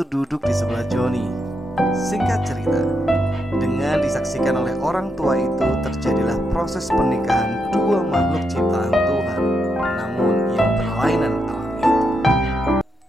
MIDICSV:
0, 0, Header, 1, 2, 480
1, 0, Start_track
1, 0, Key_signature, 1, "major"
1, 0, Tempo, 884956
1, 246, Time_signature, 3, 2, 24, 8
1, 1679, Tempo, 853485
1, 2639, Tempo, 839161
1, 4559, Tempo, 805369
1, 5519, Tempo, 831025
1, 7276, End_track
2, 0, Start_track
2, 0, Title_t, "Grand piano"
2, 0, Program_c, 0, 0
2, 235, Note_on_c, 0, 74, 54
2, 241, Note_on_c, 0, 31, 37
2, 360, Control_c, 0, 64, 127
2, 480, Note_off_c, 0, 31, 0
2, 492, Note_on_c, 0, 54, 26
2, 494, Note_on_c, 0, 62, 29
2, 495, Note_on_c, 0, 59, 28
2, 497, Note_on_c, 0, 71, 29
2, 941, Note_off_c, 0, 54, 0
2, 942, Note_off_c, 0, 62, 0
2, 943, Note_off_c, 0, 59, 0
2, 943, Note_off_c, 0, 71, 0
2, 956, Note_off_c, 0, 74, 0
2, 964, Note_on_c, 0, 79, 55
2, 970, Note_on_c, 0, 54, 26
2, 970, Note_on_c, 0, 59, 26
2, 973, Note_on_c, 0, 71, 29
2, 974, Note_on_c, 0, 62, 27
2, 1181, Note_off_c, 0, 59, 0
2, 1182, Note_off_c, 0, 54, 0
2, 1183, Note_off_c, 0, 71, 0
2, 1184, Note_off_c, 0, 62, 0
2, 1194, Note_on_c, 0, 78, 57
2, 1200, Note_off_c, 0, 79, 0
2, 1201, Note_on_c, 0, 31, 42
2, 1209, Control_c, 0, 64, 0
2, 1302, Control_c, 0, 64, 127
2, 1433, Note_off_c, 0, 31, 0
2, 1442, Note_on_c, 0, 52, 28
2, 1445, Note_on_c, 0, 60, 28
2, 1446, Note_on_c, 0, 62, 29
2, 1448, Note_on_c, 0, 71, 30
2, 1657, Note_off_c, 0, 52, 0
2, 1658, Note_off_c, 0, 60, 0
2, 1659, Note_off_c, 0, 62, 0
2, 1660, Note_off_c, 0, 71, 0
2, 1671, Note_on_c, 0, 76, 60
2, 1675, Note_off_c, 0, 78, 0
2, 1675, Note_on_c, 0, 31, 34
2, 1688, Control_c, 0, 64, 0
2, 1795, Control_c, 0, 64, 127
2, 1911, Note_off_c, 0, 31, 0
2, 1917, Note_on_c, 0, 55, 27
2, 1918, Note_on_c, 0, 60, 30
2, 1918, Note_on_c, 0, 64, 26
2, 1920, Note_on_c, 0, 72, 31
2, 2149, Note_on_c, 0, 74, 60
2, 2155, Note_off_c, 0, 76, 0
2, 2374, Note_off_c, 0, 55, 0
2, 2375, Note_off_c, 0, 60, 0
2, 2375, Note_off_c, 0, 64, 0
2, 2376, Note_off_c, 0, 72, 0
2, 2402, Note_on_c, 0, 55, 26
2, 2403, Note_on_c, 0, 60, 27
2, 2404, Note_on_c, 0, 64, 28
2, 2406, Note_on_c, 0, 72, 30
2, 2856, Note_off_c, 0, 55, 0
2, 2857, Note_off_c, 0, 60, 0
2, 2858, Note_off_c, 0, 64, 0
2, 2858, Note_off_c, 0, 72, 0
2, 2879, Note_on_c, 0, 55, 29
2, 2879, Note_on_c, 0, 60, 32
2, 2880, Note_on_c, 0, 64, 31
2, 2883, Note_on_c, 0, 72, 35
2, 3093, Note_off_c, 0, 55, 0
2, 3093, Note_off_c, 0, 60, 0
2, 3093, Note_off_c, 0, 64, 0
2, 3095, Note_off_c, 0, 72, 0
2, 3102, Note_on_c, 0, 76, 59
2, 3107, Note_on_c, 0, 38, 37
2, 3110, Note_off_c, 0, 74, 0
2, 3124, Control_c, 0, 64, 0
2, 3224, Control_c, 0, 64, 127
2, 3342, Note_off_c, 0, 38, 0
2, 3352, Note_on_c, 0, 55, 30
2, 3353, Note_on_c, 0, 60, 29
2, 3355, Note_on_c, 0, 64, 29
2, 3357, Note_on_c, 0, 69, 28
2, 3815, Note_off_c, 0, 55, 0
2, 3816, Note_off_c, 0, 60, 0
2, 3817, Note_off_c, 0, 64, 0
2, 3818, Note_off_c, 0, 69, 0
2, 3832, Note_off_c, 0, 76, 0
2, 3840, Note_on_c, 0, 81, 57
2, 3841, Note_on_c, 0, 55, 31
2, 3847, Note_on_c, 0, 60, 31
2, 3848, Note_on_c, 0, 64, 26
2, 3848, Note_on_c, 0, 69, 33
2, 4066, Note_on_c, 0, 79, 71
2, 4080, Note_off_c, 0, 81, 0
2, 4298, Note_off_c, 0, 55, 0
2, 4301, Note_off_c, 0, 60, 0
2, 4301, Note_off_c, 0, 64, 0
2, 4302, Note_off_c, 0, 69, 0
2, 4308, Note_on_c, 0, 55, 35
2, 4312, Note_on_c, 0, 60, 33
2, 4314, Note_on_c, 0, 64, 30
2, 4318, Note_on_c, 0, 69, 36
2, 4528, Note_off_c, 0, 55, 0
2, 4530, Note_off_c, 0, 60, 0
2, 4531, Note_off_c, 0, 64, 0
2, 4533, Note_off_c, 0, 69, 0
2, 4546, Note_on_c, 0, 77, 65
2, 4550, Note_off_c, 0, 79, 0
2, 4555, Note_on_c, 0, 41, 43
2, 4566, Control_c, 0, 64, 0
2, 4646, Control_c, 0, 64, 127
2, 4788, Note_off_c, 0, 41, 0
2, 4792, Note_on_c, 0, 55, 32
2, 4798, Note_on_c, 0, 65, 32
2, 4799, Note_on_c, 0, 60, 28
2, 4800, Note_on_c, 0, 69, 36
2, 5019, Note_on_c, 0, 75, 74
2, 5028, Note_off_c, 0, 77, 0
2, 5247, Note_off_c, 0, 55, 0
2, 5250, Note_off_c, 0, 65, 0
2, 5251, Note_off_c, 0, 60, 0
2, 5252, Note_off_c, 0, 69, 0
2, 5278, Note_on_c, 0, 55, 30
2, 5281, Note_on_c, 0, 60, 33
2, 5282, Note_on_c, 0, 65, 30
2, 5285, Note_on_c, 0, 69, 35
2, 5513, Note_on_c, 0, 79, 29
2, 5533, Note_on_c, 0, 84, 31
2, 5552, Note_on_c, 0, 89, 29
2, 5566, Note_on_c, 0, 93, 31
2, 5732, Note_off_c, 0, 55, 0
2, 5734, Note_off_c, 0, 60, 0
2, 5734, Note_off_c, 0, 65, 0
2, 5736, Note_off_c, 0, 69, 0
2, 5752, Note_on_c, 0, 55, 38
2, 5758, Note_on_c, 0, 60, 37
2, 5758, Note_on_c, 0, 65, 36
2, 5762, Note_on_c, 0, 69, 38
2, 5968, Note_off_c, 0, 79, 0
2, 5969, Note_off_c, 0, 55, 0
2, 5972, Note_off_c, 0, 60, 0
2, 5972, Note_off_c, 0, 65, 0
2, 5974, Note_off_c, 0, 69, 0
2, 5978, Note_off_c, 0, 84, 0
2, 5985, Note_off_c, 0, 75, 0
2, 5987, Note_off_c, 0, 89, 0
2, 5990, Note_on_c, 0, 76, 69
2, 5993, Note_on_c, 0, 33, 47
2, 5994, Note_off_c, 0, 93, 0
2, 6002, Control_c, 0, 64, 0
2, 6099, Control_c, 0, 64, 127
2, 6228, Note_off_c, 0, 33, 0
2, 6244, Note_on_c, 0, 59, 33
2, 6247, Note_on_c, 0, 64, 35
2, 6249, Note_on_c, 0, 61, 32
2, 6254, Note_on_c, 0, 69, 41
2, 6698, Note_off_c, 0, 59, 0
2, 6699, Note_off_c, 0, 64, 0
2, 6701, Note_off_c, 0, 61, 0
2, 6703, Note_off_c, 0, 69, 0
2, 6709, Note_on_c, 0, 81, 79
2, 6714, Note_on_c, 0, 59, 37
2, 6715, Note_off_c, 0, 76, 0
2, 6718, Note_on_c, 0, 61, 35
2, 6723, Note_on_c, 0, 64, 35
2, 6723, Note_on_c, 0, 69, 39
2, 6929, Note_off_c, 0, 59, 0
2, 6931, Note_off_c, 0, 61, 0
2, 6934, Note_off_c, 0, 64, 0
2, 6934, Note_off_c, 0, 69, 0
2, 6949, Note_on_c, 0, 79, 80
2, 6950, Note_off_c, 0, 81, 0
2, 6957, Note_on_c, 0, 36, 51
2, 6963, Control_c, 0, 64, 0
2, 7041, Control_c, 0, 64, 127
2, 7190, Note_off_c, 0, 36, 0
2, 7192, Note_on_c, 0, 55, 42
2, 7193, Note_on_c, 0, 62, 40
2, 7198, Note_on_c, 0, 64, 36
2, 7199, Note_on_c, 0, 67, 41
2, 7276, Note_off_c, 0, 55, 0
2, 7276, Note_off_c, 0, 62, 0
2, 7276, Note_off_c, 0, 64, 0
2, 7276, Note_off_c, 0, 67, 0
2, 7276, Note_off_c, 0, 79, 0
2, 7276, End_track
0, 0, End_of_file